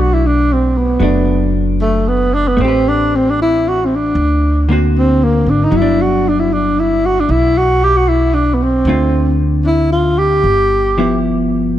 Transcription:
Already playing: upright bass B1, hollow-body jazz guitar F#3 A3 D4
0.01 tenor saxophone F#4
0.14 tenor saxophone E4
0.27 tenor saxophone D4
0.53 tenor saxophone C4
0.78 tenor saxophone B3
1.00 upright bass F#1, hollow-body jazz guitar F#3 A3 D4
1.82 tenor saxophone A3
2.08 tenor saxophone B3
2.34 tenor saxophone D4
2.48 tenor saxophone B3
2.57 upright bass A1, hollow-body jazz guitar A3 C4
2.62 tenor saxophone C4, hollow-body jazz guitar G4
2.68 hollow-body jazz guitar B4
2.89 tenor saxophone D4
3.16 tenor saxophone C4
3.30 tenor saxophone D4
3.42 tenor saxophone E4
3.69 tenor saxophone F#4
3.86 tenor saxophone C4
3.96 tenor saxophone D4
4.15 upright bass D2
4.69 hollow-body jazz guitar D3 A#3 C4 F#4
4.98 tenor saxophone C4
5.24 tenor saxophone A#3
5.46 upright bass G#1, tenor saxophone D4
5.64 tenor saxophone D#4
5.71 upright bass G1, hollow-body jazz guitar F#3
5.77 tenor saxophone E4
5.82 hollow-body jazz guitar D4
6.02 tenor saxophone F#4
6.29 tenor saxophone D4
6.40 tenor saxophone E4
6.53 tenor saxophone D4
6.80 tenor saxophone E4
7.06 tenor saxophone F#4
7.20 tenor saxophone D4
7.29 upright bass B1, tenor saxophone E4
7.58 tenor saxophone F#4
7.84 tenor saxophone G4
7.97 tenor saxophone F#4
8.09 tenor saxophone E4
8.34 tenor saxophone D4
8.54 tenor saxophone B3
8.63 tenor saxophone C4
8.85 upright bass D2, hollow-body jazz guitar D3 A3 F4
8.89 hollow-body jazz guitar C4
9.64 tenor saxophone D4 E4
9.93 tenor saxophone F4
10.18 tenor saxophone G4
10.44 upright bass G1
10.98 hollow-body jazz guitar F3 B3 E4

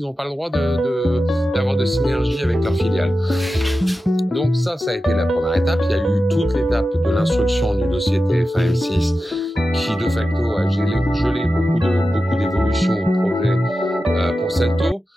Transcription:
0.53 fingered electric bass E2, grand piano B3, tine electric piano D5
0.78 tine electric piano B4
1.04 fingered electric bass E2, grand piano C#4
1.29 grand piano D4, tine electric piano C#5
1.54 fingered electric bass G2, tine electric piano B4
1.80 grand piano E4
1.92 fingered electric bass B1
1.97 tine electric piano B4
2.04 grand piano D4, tine electric piano A4
2.18 fingered electric bass B1
2.43 fingered electric bass E2
2.54 grand piano E4, tine electric piano G4
2.68 fingered electric bass F2
2.80 fingered electric bass F#2, grand piano B3, tine electric piano A4
3.30 grand piano C#4
3.55 fingered electric bass C#2, grand piano E4
3.80 fingered electric bass F#3
4.05 fingered electric bass F#3, grand piano F#4
4.31 grand piano E4
4.43 fingered electric bass B2
4.81 grand piano F#4
5.04 fingered electric bass E2, grand piano B3, tine electric piano D5
5.29 tine electric piano B4
5.55 fingered electric bass E2, grand piano C#4
5.79 grand piano D4, tine electric piano C#5
6.05 fingered electric bass G2, tine electric piano B4
6.30 grand piano E4
6.42 fingered electric bass B1, tine electric piano A4
6.54 grand piano D4, tine electric piano B4
6.69 fingered electric bass B1
6.94 fingered electric bass E2
7.05 grand piano E4, tine electric piano C#5
7.18 fingered electric bass E3
7.30 fingered electric bass B1, grand piano B3, tine electric piano B4
7.81 grand piano C#4
8.06 fingered electric bass F#2, grand piano D4
8.30 fingered electric bass B2, tine electric piano A4
8.56 fingered electric bass B2, grand piano E4
8.81 grand piano D4
8.94 fingered electric bass E2
9.31 grand piano E4
9.56 fingered electric bass E2, tonewheel organ E3 D4 G4 E5, grand piano B3
10.06 fingered electric bass E2, grand piano C#4
10.31 grand piano D4
10.57 fingered electric bass G2
10.81 grand piano E4
10.94 fingered electric bass B1
11.06 grand piano D4
11.19 fingered electric bass B1
11.44 fingered electric bass E2
11.56 grand piano E4
11.68 fingered electric bass E3
11.80 fingered electric bass F#2, tonewheel organ F#3 C#4 A4 E5, grand piano B3
12.31 grand piano C#4
12.56 fingered electric bass C#2, grand piano E4
12.81 fingered electric bass F#3
13.06 fingered electric bass F#3, grand piano F#4
13.31 grand piano E4
13.44 fingered electric bass B2
13.81 grand piano F#4
14.05 fingered electric bass E2, tonewheel organ E3 D4 G4 E5, grand piano B3, tine electric piano D5
14.30 tine electric piano B4
14.55 fingered electric bass E2, grand piano C#4
14.80 grand piano D4, tine electric piano C#5
14.86 tine electric piano D5

